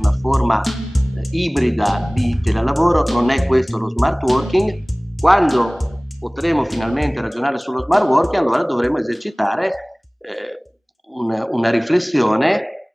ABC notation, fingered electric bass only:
X:1
M:4/4
L:1/8
Q:"Swing 16ths" 1/4=99
K:Bbm
V:1 name="Fingered electric bass" clef=bass
C,,3 C,,2 E,, B,,, A,,, | B,,,3 F,, B,, D,, B,,, A,,, | B,,,3 D,,2 A,,, A,,, C,, | z8 |
z8 |]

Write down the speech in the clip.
una forma eh, ibrida di telelavoro, non è questo lo smart working. Quando potremo finalmente ragionare sullo smart working, allora dovremo esercitare eh, un, una riflessione